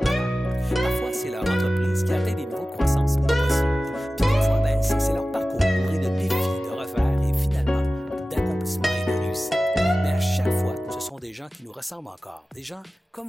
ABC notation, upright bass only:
X:1
M:4/4
L:1/8
Q:"Swing" 1/4=86
K:B
V:1 name="Upright bass" clef=bass
B,,,4 F,,4 | C,,4 G,,,4 | F,,4 C,,4 | F,,4 F,,4 |]